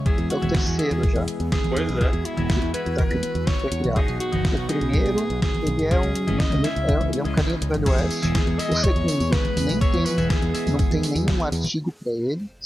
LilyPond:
<<
  \new Staff \with { instrumentName = "Alto saxophone" } { \time 4/4 \key e \major \tempo 4 = 123 gis'8 fis'4 gis'4 r8 gis'4 | gis'8 e'4 b'8 b'4 cis''8. r16 | gis'8 fis'4 gis'4. gis'4 | gis'4 dis''8 e''4 r4. |
gis'4. dis''8 cis''4 b'4 | cis''8 b'8 gis'2 r4 | }
  \new Staff \with { instrumentName = "Clean electric guitar" } { \time 4/4 \key e \major <e b e' gis' e''>8. <e b e' gis' e''>8. <e b e' gis' e''>2~ <e b e' gis' e''>8 | <e b e' gis' e''>8. <e b e' gis' e''>8. <e b e' gis' e''>2~ <e b e' gis' e''>8 | <b, b dis' fis' dis''>8. <b, b dis' fis' dis''>8. <b, b dis' fis' dis''>2~ <b, b dis' fis' dis''>8 | <cis cis' e' gis' dis''>8. <cis cis' e' gis' dis''>8. <cis cis' e' gis' e''>4~ <cis cis' e' gis' e''>16 <cis cis' e' gis' dis''>4~ <cis cis' e' gis' dis''>16 |
<e b e' gis' e''>8. <e b e' gis' e''>8. <e b e' gis' e''>2~ <e b e' gis' e''>8 | <e b e' gis' e''>8. <e b e' gis' e''>8. <e b e' gis' e''>2~ <e b e' gis' e''>8 | }
  \new Staff \with { instrumentName = "Analog synth pad" } { \time 4/4 \key e \major << { gis'1 | fis'1~ | fis'1 | e'1 |
gis'1~ | gis'1 | } \\ { <e gis b>1~ | <e gis b>1 | <fis b>1 | <gis cis'>1 |
<e gis b>1~ | <e gis b>1 | } >> }
  \new Staff \with { instrumentName = "Picked electric bass" } { \clef bass \time 4/4 \key e \major r16 e,16 r16 e,,16 r16 e,16 r16 e,16 r16 e,16 r16 e,16 r8 e,16 b,,16 | r16 e,16 r16 e,,16 r16 e,16 r16 e,16 r16 e,16 r16 e,16 r8 e,16 b,,16 | r16 b,,16 r16 fis,,16 r16 b,,16 r16 b,,16 r16 b,,16 r16 b,,16 r8 b,,16 fis,,16 | r16 cis,16 r16 gis,,16 r16 cis,16 r16 cis,16 r16 cis,16 r16 cis,16 r8 cis,16 gis,,16 |
r16 e,16 r16 e,,16 r16 e,16 r16 e,16 r16 e,16 r16 e,16 r8 e,16 b,,16 | r16 e,16 r16 e,,16 r16 e,16 r16 e,16 r16 e,16 r16 e,16 r8 e,16 b,,16 | }
  \new DrumStaff \with { instrumentName = "Drums" } \drummode { \time 4/4 <hh bd>16 hh16 hh16 <cgho hh>16 <hh bd sn>16 hh16 hh16 hh16 <hh bd>16 hh16 hh16 hh16 <hh bd sn>16 <cgho hh>16 hh16 hh16 | <hh bd>16 hh16 hh16 <cgho hh>16 <hh bd sn>16 hh16 hh16 hh16 <cgho hh bd>16 hh16 hh16 hh16 <hh bd sn>16 hh16 hh16 <cgho hh>16 | <hh bd>16 hh16 hh16 <cgho hh>16 <hh bd sn>16 hh16 hh16 hh16 <hh bd>16 hh16 hh16 hh16 <hh bd sn>16 <cgho hh>16 hh16 hh16 | <hh bd>16 hh16 hh16 <cgho hh>16 <hh bd sn>16 hh16 <hh sn>16 hh16 <cgho hh bd>16 hh16 hh16 hh16 <hh bd sn>16 hh16 hh16 <cgho hh>16 |
<cymc hh bd tamb>16 hh16 <hho tamb>16 <cgho hh tamb>16 <hh bd sn tamb>16 hh16 <hho tamb>16 <hh tamb>16 <hh bd tamb>16 hh16 <hho tamb>16 <hh tamb>16 <hh bd sn tamb>16 <cgho hh>16 <hho tamb>16 <cgho hh tamb>16 | <hh bd tamb>16 hh16 <hho tamb>16 <cgho hh tamb>16 <hh bd sn tamb>16 hh16 <hho tamb>16 <hho tamb>16 <cgho hh bd tamb>16 hh16 <hho tamb>16 <hh tamb>16 <hh bd sn tamb>16 hh16 <hho tamb>16 <cgho hh tamb>16 | }
>>